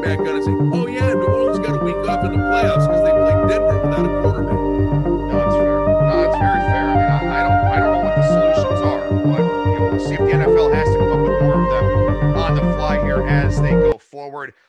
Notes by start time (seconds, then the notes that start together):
Already playing: G1 D4 G4 A#4 A#5
0.05 G2
0.19 G3
0.45 G1 G2 A#5
0.59 D3
0.73 F3
0.99 G2 C5
1.13 G2
1.27 G2
1.47 D#5
1.54 G2 D5
1.67 D3
1.81 F3
2.08 G2 F5
2.21 G2
2.35 G2
2.62 G2 D#5
2.76 D3
2.89 F3
3.16 G2
3.30 G2
3.43 G2
3.70 G2 D5
3.84 D3
3.97 F3
4.24 G2 A#4
4.38 G2
4.51 G2
4.78 G2
4.92 D3
5.05 F3
5.32 G2 D5
5.46 G2
5.59 G2
5.86 G2 D#5
6.00 D3
6.13 F3
6.33 A5
6.40 G2 G5
6.54 G2
6.67 G2
6.94 G2 F5
7.08 D3
7.21 F3
7.48 G2
7.62 G2
7.66 G5
7.75 G2 F5
7.85 D#5
7.94 F5
8.03 G2 D#5
8.16 D3
8.30 F3
8.57 G2 D5
8.64 C5
8.70 G2 D5
8.84 G2
9.11 G1 G2
9.24 D3
9.38 F3 A#4
9.65 G2
9.78 G2
9.92 G2
10.05 D3
10.19 G2 G4
10.32 D3
10.46 F3 A4
10.73 G2 A#4
10.86 G2
11.00 G2
11.13 D3
11.26 G2 C5
11.40 D3
11.54 F3
11.81 G2
11.95 G2
12.08 G2 D5
12.22 D3
12.35 G2
12.49 D3
12.62 F3
12.89 G2
13.03 G2
13.16 G2
13.30 D3
13.43 G2
13.57 D3
13.70 F3 A#4